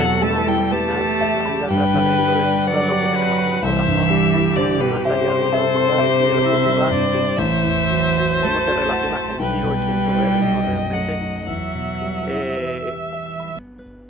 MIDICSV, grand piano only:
0, 0, Header, 1, 2, 480
1, 0, Start_track
1, 0, Key_signature, 1, "minor"
1, 0, Tempo, 983607
1, 1305, Tempo, 943396
1, 1791, Time_signature, 4, 2, 24, 8
1, 3705, Tempo, 1041667
1, 4185, Tempo, 988468
1, 5145, Tempo, 1086957
1, 6549, End_track
2, 0, Start_track
2, 0, Title_t, "Grand piano"
2, 0, Program_c, 0, 0
2, 0, Control_c, 0, 64, 127
2, 0, Note_on_c, 0, 40, 84
2, 0, Note_on_c, 0, 47, 63
2, 105, Note_on_c, 0, 55, 67
2, 177, Note_off_c, 0, 47, 0
2, 225, Note_on_c, 0, 64, 63
2, 299, Note_off_c, 0, 55, 0
2, 348, Note_on_c, 0, 71, 68
2, 418, Note_off_c, 0, 64, 0
2, 474, Note_on_c, 0, 67, 65
2, 538, Note_off_c, 0, 71, 0
2, 589, Note_on_c, 0, 76, 73
2, 660, Note_off_c, 0, 67, 0
2, 709, Note_on_c, 0, 83, 63
2, 777, Note_off_c, 0, 76, 0
2, 801, Note_off_c, 0, 40, 0
2, 826, Note_off_c, 0, 83, 0
2, 830, Note_on_c, 0, 43, 81
2, 832, Control_c, 0, 64, 0
2, 921, Control_c, 0, 64, 127
2, 946, Note_on_c, 0, 50, 67
2, 1065, Note_on_c, 0, 55, 60
2, 1139, Note_off_c, 0, 50, 0
2, 1185, Note_on_c, 0, 62, 70
2, 1258, Note_off_c, 0, 55, 0
2, 1302, Note_on_c, 0, 71, 66
2, 1379, Note_off_c, 0, 62, 0
2, 1429, Note_on_c, 0, 67, 69
2, 1500, Note_off_c, 0, 71, 0
2, 1547, Note_on_c, 0, 74, 68
2, 1623, Note_off_c, 0, 67, 0
2, 1666, Note_on_c, 0, 83, 69
2, 1742, Note_off_c, 0, 74, 0
2, 1775, Note_off_c, 0, 43, 0
2, 1788, Note_on_c, 0, 36, 90
2, 1789, Note_off_c, 0, 83, 0
2, 1800, Control_c, 0, 64, 0
2, 1870, Control_c, 0, 64, 127
2, 1911, Note_on_c, 0, 43, 70
2, 2031, Note_on_c, 0, 55, 67
2, 2101, Note_off_c, 0, 43, 0
2, 2151, Note_on_c, 0, 64, 69
2, 2221, Note_off_c, 0, 55, 0
2, 2267, Note_on_c, 0, 72, 70
2, 2342, Note_off_c, 0, 64, 0
2, 2391, Note_on_c, 0, 67, 77
2, 2463, Note_off_c, 0, 72, 0
2, 2515, Note_on_c, 0, 76, 75
2, 2588, Note_off_c, 0, 67, 0
2, 2631, Note_on_c, 0, 84, 70
2, 2710, Note_off_c, 0, 76, 0
2, 2756, Note_on_c, 0, 76, 79
2, 2826, Note_off_c, 0, 84, 0
2, 2874, Note_on_c, 0, 84, 82
2, 2945, Note_off_c, 0, 76, 0
2, 2989, Note_on_c, 0, 76, 75
2, 3061, Note_off_c, 0, 84, 0
2, 3106, Note_on_c, 0, 72, 67
2, 3176, Note_off_c, 0, 76, 0
2, 3223, Note_on_c, 0, 64, 66
2, 3295, Note_off_c, 0, 72, 0
2, 3333, Note_on_c, 0, 55, 65
2, 3414, Note_off_c, 0, 64, 0
2, 3457, Note_on_c, 0, 43, 67
2, 3529, Note_off_c, 0, 55, 0
2, 3579, Note_on_c, 0, 55, 62
2, 3653, Note_off_c, 0, 43, 0
2, 3682, Note_off_c, 0, 36, 0
2, 3700, Note_on_c, 0, 33, 82
2, 3703, Note_off_c, 0, 55, 0
2, 3714, Control_c, 0, 64, 0
2, 3779, Control_c, 0, 64, 127
2, 3817, Note_on_c, 0, 40, 62
2, 3940, Note_on_c, 0, 54, 58
2, 4015, Note_off_c, 0, 40, 0
2, 4065, Note_on_c, 0, 66, 56
2, 4137, Note_off_c, 0, 54, 0
2, 4181, Note_on_c, 0, 72, 63
2, 4259, Note_off_c, 0, 66, 0
2, 4301, Note_on_c, 0, 66, 61
2, 4376, Note_off_c, 0, 72, 0
2, 4419, Note_on_c, 0, 78, 64
2, 4490, Note_off_c, 0, 66, 0
2, 4540, Note_on_c, 0, 84, 58
2, 4607, Note_off_c, 0, 78, 0
2, 4635, Note_off_c, 0, 33, 0
2, 4652, Note_on_c, 0, 35, 67
2, 4656, Note_off_c, 0, 84, 0
2, 4665, Control_c, 0, 64, 0
2, 4734, Control_c, 0, 64, 127
2, 4766, Note_on_c, 0, 47, 53
2, 4892, Note_on_c, 0, 55, 50
2, 4965, Note_off_c, 0, 47, 0
2, 5017, Note_on_c, 0, 64, 45
2, 5092, Note_off_c, 0, 55, 0
2, 5127, Note_off_c, 0, 35, 0
2, 5135, Note_on_c, 0, 35, 50
2, 5143, Note_off_c, 0, 64, 0
2, 5153, Control_c, 0, 64, 0
2, 5225, Control_c, 0, 64, 127
2, 5256, Note_on_c, 0, 42, 40
2, 5369, Note_on_c, 0, 57, 39
2, 5444, Note_off_c, 0, 42, 0
2, 5493, Note_on_c, 0, 63, 38
2, 5562, Note_off_c, 0, 57, 0
2, 5596, Note_off_c, 0, 35, 0
2, 5611, Note_on_c, 0, 40, 45
2, 5614, Note_off_c, 0, 63, 0
2, 5622, Control_c, 0, 64, 0
2, 5697, Control_c, 0, 64, 127
2, 5736, Note_on_c, 0, 47, 33
2, 5855, Note_on_c, 0, 55, 36
2, 5929, Note_off_c, 0, 47, 0
2, 5978, Note_on_c, 0, 64, 35
2, 6048, Note_off_c, 0, 55, 0
2, 6096, Note_on_c, 0, 71, 34
2, 6171, Note_off_c, 0, 64, 0
2, 6223, Note_on_c, 0, 67, 35
2, 6292, Note_off_c, 0, 71, 0
2, 6344, Note_on_c, 0, 76, 33
2, 6417, Note_off_c, 0, 67, 0
2, 6464, Note_on_c, 0, 83, 34
2, 6538, Note_off_c, 0, 76, 0
2, 6549, Note_off_c, 0, 40, 0
2, 6549, Note_off_c, 0, 83, 0
2, 6549, End_track
0, 0, End_of_file